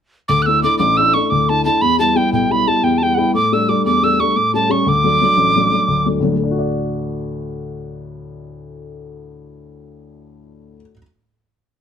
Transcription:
0.28 grand piano D2, tin whistle D6
0.42 tin whistle E6 F#6
0.47 grand piano A3 D4 E4
0.63 grand piano A3 D4 E4, tin whistle D6
0.78 grand piano A1, tin whistle D6
0.97 grand piano A3 D4 E4, tin whistle E6
1.14 grand piano A3 D4 E4, tin whistle C#6
1.30 grand piano D2, tin whistle D6
1.49 grand piano A3 D4 E4, tin whistle A5
1.65 grand piano A3 D4 E4, tin whistle A5
1.81 grand piano E2, tin whistle B5
1.99 grand piano G3 B3 E4, tin whistle A5
2.16 grand piano G3 B3 E4, tin whistle G5
2.33 grand piano B1, tin whistle G5
2.51 grand piano G3 B3 E4, tin whistle B5
2.67 grand piano G3 B3 E4, tin whistle A5
2.83 grand piano E2, tin whistle G5
2.98 tin whistle A5
3.02 grand piano G3 B3 E4, tin whistle G5
3.14 grand piano G3 B3 E4, tin whistle F#5 G5
3.34 grand piano A2, tin whistle D6
3.53 grand piano G3 A3 D4, tin whistle E6
3.69 grand piano G3 A3 D4, tin whistle D6
3.85 grand piano E2, tin whistle D6
4.03 grand piano G3 A3 D4, tin whistle E6
4.20 grand piano G3 A3 D4, tin whistle C#6
4.36 grand piano A2, tin whistle D6
4.54 grand piano G3 A3 C#4, tin whistle A5
4.69 grand piano G3 A3 C#4, tin whistle C#6
4.86 grand piano D2, tin whistle D6
5.04 grand piano F#3 A3 D4
5.21 grand piano F#3 A3 D4
5.37 grand piano A1
5.56 grand piano F#3 A3 D4
5.72 grand piano F#3 A3 D4
5.88 grand piano D2
6.06 grand piano F#3 A3 D4
6.20 grand piano D2 F#3 A3 D4
6.28 grand piano A2
6.36 grand piano A3
6.43 grand piano D4
6.51 grand piano F#4
6.59 grand piano D5

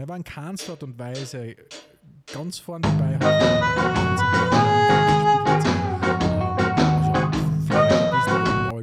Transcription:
0.58 closed hi-hat
1.15 closed hi-hat
1.71 closed hi-hat
2.27 closed hi-hat
2.83 fingered electric bass G#2, overdriven electric guitar G#2 D#3, kick, closed hi-hat
3.20 overdriven electric guitar G#2 D#3, tonewheel organ C4 F#4 A#4, closed hi-hat
3.25 harmonica D#5
3.39 fingered electric bass D#2, overdriven electric guitar G#2 F3, snare, closed hi-hat
3.61 harmonica B4
3.76 overdriven electric guitar G#2 F3, tonewheel organ C4 F#4 A#4, harmonica F#4, closed hi-hat
3.95 fingered electric bass F#2, overdriven electric guitar G#2 F3, kick, closed hi-hat
4.18 harmonica B4
4.33 overdriven electric guitar G#2 F3, tonewheel organ C4 F#4 A#4, closed hi-hat
4.51 overdriven electric guitar G#2 D#3, fingered electric bass A#2, harmonica G#4, snare, closed hi-hat
4.89 overdriven electric guitar G#2 D#3, tonewheel organ C4 F#4 A#4, kick, snare, closed hi-hat
5.07 overdriven electric guitar G#2 D#3, fingered electric bass G#2, kick, closed hi-hat
5.45 overdriven electric guitar G#2 D#3, tonewheel organ C4 F#4 A#4, clean electric guitar G#4, muted fingered electric bass stroke, closed hi-hat
5.64 fingered electric bass F#2, overdriven electric guitar G#2 F3, snare, closed hi-hat
6.01 overdriven electric guitar G#2 F3, tonewheel organ C4 F#4 A#4, clean electric guitar F#4, closed hi-hat
6.20 fingered electric bass F2, overdriven electric guitar G#2 F3, clean electric guitar D#4, kick, closed hi-hat
6.41 clean electric guitar F#4
6.57 overdriven electric guitar G#2 F3, tonewheel organ C4 F#4 A#4, clean electric guitar F#4, closed hi-hat
6.77 fingered electric bass D#2, overdriven electric guitar G#2 D#3, snare, closed hi-hat
7.14 overdriven electric guitar G#2 D#3, tonewheel organ C4 F#4 G#4, kick, closed hi-hat
7.32 fingered electric bass C2, overdriven electric guitar G#2 D#3, kick, closed hi-hat
7.70 overdriven electric guitar G#2 D#3, tonewheel organ C4 F#4 A#4, closed hi-hat
7.75 harmonica D#5
7.89 fingered electric bass G#1, overdriven electric guitar G#2 F3, snare, closed hi-hat
8.12 harmonica B4
8.27 overdriven electric guitar G#2 F3, tonewheel organ C4 F#4 A#4, closed hi-hat
8.32 harmonica F#4
8.45 fingered electric bass A#1, overdriven electric guitar G#2 F3, kick, closed hi-hat

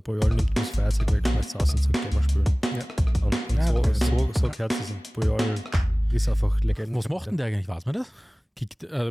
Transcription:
0.22 sub bass G#1, kick, closed hi-hat
0.31 cross-stick
0.39 kick, closed hi-hat
0.56 snare, closed hi-hat
0.74 sub bass G#1, closed hi-hat
0.91 closed hi-hat
1.00 cross-stick
1.08 sub bass A#1, kick, closed hi-hat
1.25 snare, closed hi-hat
1.43 closed hi-hat
1.60 sub bass C#2, kick, closed hi-hat
1.69 cross-stick
1.77 closed hi-hat
1.94 snare, closed hi-hat
2.12 sub bass C#2, open hi-hat
2.29 closed hi-hat
2.46 kick, closed hi-hat
2.63 snare, closed hi-hat
2.81 closed hi-hat
2.90 cross-stick
2.98 sub bass A#1, kick, closed hi-hat
3.07 cross-stick
3.15 kick, closed hi-hat
3.32 snare, closed hi-hat
3.49 sub bass A#1, closed hi-hat
3.67 closed hi-hat
3.76 cross-stick
3.84 sub bass C2, kick, closed hi-hat
4.01 snare, closed hi-hat
4.18 closed hi-hat
4.36 kick, closed hi-hat
4.45 cross-stick
4.53 closed hi-hat
4.70 snare, closed hi-hat
4.87 open hi-hat
5.05 closed hi-hat
5.22 kick, closed hi-hat
5.39 snare, closed hi-hat
5.56 closed hi-hat
5.66 cross-stick
5.74 sub bass G#1, kick, clap, floor tom

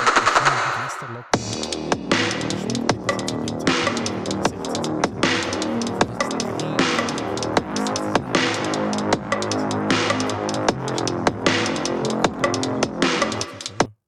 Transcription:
0.07 clap, closed hi-hat
0.16 kick, clap, closed hi-hat
0.27 clap
0.36 clap, closed hi-hat
0.46 clap
1.33 detuned saw bass D#1, kick, closed hi-hat, crash
1.53 closed hi-hat
1.63 closed hi-hat
1.73 closed hi-hat
1.92 kick, closed hi-hat
2.11 cross-stick, snare, closed hi-hat
2.31 closed hi-hat
2.41 closed hi-hat
2.50 closed hi-hat
2.70 closed hi-hat
2.75 closed hi-hat
2.89 kick, closed hi-hat
3.09 cross-stick, closed hi-hat
3.19 closed hi-hat
3.28 closed hi-hat
3.48 closed hi-hat
3.67 snare, closed hi-hat
3.87 cross-stick, closed hi-hat
3.97 closed hi-hat
4.06 closed hi-hat
4.26 detuned saw bass D#1, closed hi-hat
4.31 closed hi-hat
4.45 kick, closed hi-hat
4.65 closed hi-hat
4.75 closed hi-hat
4.84 closed hi-hat
5.04 kick, closed hi-hat
5.23 cross-stick, snare, closed hi-hat
5.43 closed hi-hat
5.53 closed hi-hat
5.62 closed hi-hat
5.82 closed hi-hat
5.87 closed hi-hat
6.01 kick, closed hi-hat
6.20 cross-stick, closed hi-hat
6.31 closed hi-hat
6.40 closed hi-hat
6.59 closed hi-hat
6.79 snare, closed hi-hat
6.99 cross-stick, closed hi-hat
7.09 closed hi-hat
7.18 closed hi-hat
7.37 closed hi-hat
7.43 closed hi-hat
7.57 detuned saw bass G#1, kick, closed hi-hat
7.76 closed hi-hat
7.87 closed hi-hat
7.96 closed hi-hat
8.15 kick, closed hi-hat
8.35 cross-stick, snare, closed hi-hat
8.54 closed hi-hat
8.64 closed hi-hat
8.74 closed hi-hat
8.93 closed hi-hat
8.98 closed hi-hat
9.13 kick, closed hi-hat
9.32 cross-stick, closed hi-hat
9.42 closed hi-hat
9.51 closed hi-hat
9.71 closed hi-hat
9.90 snare, closed hi-hat
10.10 cross-stick, closed hi-hat
10.20 closed hi-hat
10.29 closed hi-hat
10.49 closed hi-hat
10.54 closed hi-hat
10.68 detuned saw bass F1, kick, closed hi-hat
10.88 closed hi-hat
10.98 closed hi-hat
11.07 closed hi-hat
11.27 kick, closed hi-hat
11.46 cross-stick, snare, closed hi-hat
11.66 closed hi-hat
11.76 closed hi-hat
11.85 closed hi-hat
12.05 closed hi-hat
12.10 closed hi-hat
12.24 kick, closed hi-hat
12.44 cross-stick, closed hi-hat
12.54 closed hi-hat
12.63 closed hi-hat
12.83 kick, closed hi-hat
13.02 snare, closed hi-hat
13.22 cross-stick, closed hi-hat
13.32 closed hi-hat
13.41 closed hi-hat
13.61 closed hi-hat
13.66 closed hi-hat
13.80 detuned saw bass D#1, kick, closed hi-hat

